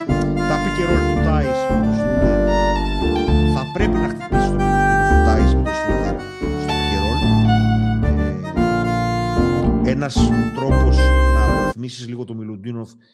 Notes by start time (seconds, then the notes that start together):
0.06 G1 G2 D3 G3 A#3 F5
0.10 F4
0.36 F4 F5
0.89 D2 D3 G3 A#3 F4
1.16 D2 D3 F#3 A3 D4 F#4 D5
1.42 C4 C5
1.69 A1 A2 D3 F#3 A3 F#4
1.83 D4 D5
1.96 D4 D5
2.02 E1 E2
2.09 F1 F2
2.16 F#1 F#2
2.20 G1 G2 D3 G3 A#3
2.24 F4
2.49 A#5
2.75 A5
3.00 D2 D3 G3 A#3 F4
3.15 G5
3.27 D2 D3 F3 A3 F4 A5
3.79 A1 A2 D3 F3 A3 D#4 F4 D#5
3.94 D#4 D#5
4.20 F4 F5
4.30 G1 G2 D3 G3 B3 F4 G4 G5
4.59 G4 G5
5.09 D2 D3 G3 B3 F4
5.36 C2 C3 D#3 G3 C4 F4 G4 F5
5.65 D#4 D#5
5.88 G1 G2 D#3 G3 C4 G4
6.05 F4 F5
6.18 F#4 F#5
6.41 D2 D3 F#3 A3 F#4
6.69 A5
7.20 A1 A2 D3 F#3 A3 F#4
7.48 F#5
8.02 D2 D3 F#3 A3 D4 F#4 D5
8.17 D4 D5
8.43 D#4 D#5
8.54 A#1 A#2 D3 F3 A#3 F5
8.58 F4
8.83 F4 F5
9.36 F1 F2 D3 F3 A#3 F4
9.62 A#1 A#2 D3 A3 A#3 G4
10.15 A#1 A#2 D3 A3 A#3 G4 A4 A5
10.31 A4 A5
10.56 A#4 A#5
10.67 C2 C3 D#3 C4 D4 G4
10.71 C5 C6
10.97 C5 C6
11.47 G1 G2 D#3 C4 D4 G4